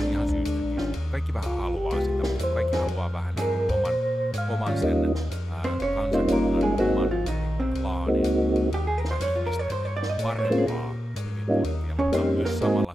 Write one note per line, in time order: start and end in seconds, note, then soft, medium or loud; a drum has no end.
0.00 0.44 A#1 medium
0.00 0.72 G#3 medium
0.00 0.72 C4 medium
0.00 0.72 D4 medium
0.00 0.91 D4 medium
0.29 kick medium
0.45 0.61 D2 medium
0.45 hi-hat pedal medium
0.45 ride medium
0.63 0.78 A#1 medium
0.77 0.93 G#1 medium
0.77 0.92 D#3 medium
0.77 0.92 G3 medium
0.77 0.92 C#4 medium
0.77 0.93 F4 medium
0.77 snare soft
0.94 1.42 D#2 medium
0.94 ride medium
1.42 1.58 C#2 medium
1.42 1.75 F4 medium
1.42 hi-hat pedal medium
1.42 ride medium
1.59 1.75 A#1 medium
1.75 1.90 G1 medium
1.75 2.37 G4 medium
1.91 2.38 C2 medium
1.91 2.21 G#3 medium
1.91 2.21 B3 medium
1.91 2.21 F4 medium
1.91 ride medium
2.23 2.66 G3 medium
2.23 2.66 A#3 medium
2.23 2.66 E4 medium
2.23 snare medium
2.39 2.86 E2 medium
2.39 hi-hat pedal medium
2.39 ride medium
2.43 2.87 C5 medium
2.73 2.87 F3 medium
2.73 2.87 C4 medium
2.73 2.87 D#4 medium
2.73 2.88 G#4 medium
2.73 snare soft
2.73 ride soft
2.87 3.35 F2 medium
2.87 ride medium
3.36 3.84 G2 medium
3.36 3.66 F3 medium
3.36 3.66 C4 medium
3.36 3.66 D#4 medium
3.36 3.67 G#4 medium
3.36 hi-hat pedal medium
3.36 ride medium
3.41 3.71 A#4 medium
3.69 4.31 C5 medium
3.69 kick medium
3.69 ride medium
3.85 4.33 A#2 medium
3.85 ride medium
4.34 4.81 G#2 medium
4.34 hi-hat pedal medium
4.34 ride medium
4.38 4.74 F5 medium
4.66 4.81 D#3 medium
4.66 4.81 G3 medium
4.66 4.82 C#4 medium
4.66 4.82 F4 medium
4.66 ride soft
4.82 5.30 D#2 medium
4.82 5.11 G3 medium
4.82 5.12 A#3 medium
4.82 5.12 C#4 medium
4.82 5.12 D#4 medium
4.82 5.13 F4 medium
4.82 ride medium
5.15 snare soft
5.31 5.78 F2 medium
5.31 hi-hat pedal medium
5.31 ride medium
5.64 5.80 C4 medium
5.64 5.80 C5 medium
5.64 ride soft
5.80 6.27 F1 medium
5.80 6.13 C#4 medium
5.80 6.13 C#5 loud
5.80 ride medium
6.11 6.74 G3 medium
6.11 6.74 A#3 medium
6.11 6.29 C4 medium
6.11 6.75 C#4 medium
6.11 6.75 D#4 medium
6.11 6.75 F4 medium
6.11 6.29 C5 medium
6.11 ride soft
6.28 6.76 G1 medium
6.28 hi-hat pedal medium
6.28 ride medium
6.32 6.62 A#3 medium
6.32 6.62 A#4 medium
6.61 6.78 G#3 medium
6.61 6.78 G#4 medium
6.61 ride soft
6.77 7.24 G#1 medium
6.77 7.10 F#3 medium
6.77 7.07 G#3 medium
6.77 7.07 A#3 medium
6.77 7.07 C4 medium
6.77 7.07 D#4 medium
6.77 7.10 F#4 medium
6.77 7.08 F#4 medium
6.77 ride medium
7.11 7.27 F3 medium
7.11 7.26 F4 medium
7.25 7.73 A#1 medium
7.25 7.59 D#3 medium
7.25 7.59 D#4 medium
7.25 hi-hat pedal medium
7.25 ride medium
7.60 8.21 C3 medium
7.60 8.20 C4 medium
7.74 8.22 C2 medium
7.74 ride medium
8.07 8.69 G#3 medium
8.07 8.69 A#3 medium
8.07 8.69 C4 medium
8.07 8.70 D#4 medium
8.07 8.70 F#4 medium
8.23 8.71 C#2 medium
8.23 hi-hat pedal medium
8.23 ride medium
8.56 ride soft
8.72 9.19 D#2 medium
8.72 8.87 G4 medium
8.72 ride medium
8.87 8.98 G#4 medium
8.98 9.09 A#4 medium
9.05 snare soft
9.11 9.20 C5 medium
9.20 9.68 F2 medium
9.20 9.37 C#5 medium
9.20 hi-hat pedal medium
9.20 ride medium
9.36 9.52 F4 medium
9.46 9.59 A#4 medium
9.53 ride soft
9.59 9.68 C#5 medium
9.70 10.17 G2 medium
9.70 9.85 C5 medium
9.70 ride medium
9.85 9.96 C#5 medium
9.97 10.07 D5 loud
10.03 snare soft
10.10 10.21 D#5 medium
10.18 10.66 A2 loud
10.18 10.30 C#5 medium
10.18 hi-hat pedal medium
10.18 ride medium
10.30 10.35 D#5 medium
10.39 10.52 C#5 medium
10.45 10.56 C5 medium
10.50 10.65 G#3 medium
10.50 10.66 A#3 medium
10.50 10.66 C4 medium
10.50 10.66 C#4 medium
10.50 10.66 F4 medium
10.50 ride medium
10.58 10.70 G#4 medium
10.67 11.15 A#2 medium
10.67 10.89 G4 medium
10.67 ride medium
11.16 11.63 G#2 medium
11.16 hi-hat pedal medium
11.16 ride medium
11.48 11.63 G3 medium
11.48 11.63 A#3 medium
11.48 11.63 C#4 medium
11.48 11.64 D#4 medium
11.48 11.64 F4 medium
11.64 12.12 D#2 medium
11.64 ride medium
11.99 12.14 C#4 medium
11.99 12.14 C#5 medium
12.12 12.60 F2 medium
12.12 12.42 G3 medium
12.12 12.42 A#3 soft
12.12 12.46 C4 medium
12.12 12.42 C#4 soft
12.12 12.43 D#4 soft
12.12 12.43 G4 medium
12.12 12.45 C5 medium
12.12 hi-hat pedal medium
12.12 ride medium
12.45 12.62 A#3 medium
12.45 12.61 A#4 medium
12.45 snare medium
12.61 12.85 G#2 medium
12.61 12.85 G#3 medium
12.61 12.85 A#3 medium
12.61 12.85 C4 medium
12.61 12.85 D#4 medium
12.61 12.85 F#4 medium
12.61 12.85 G#4 medium
12.61 ride medium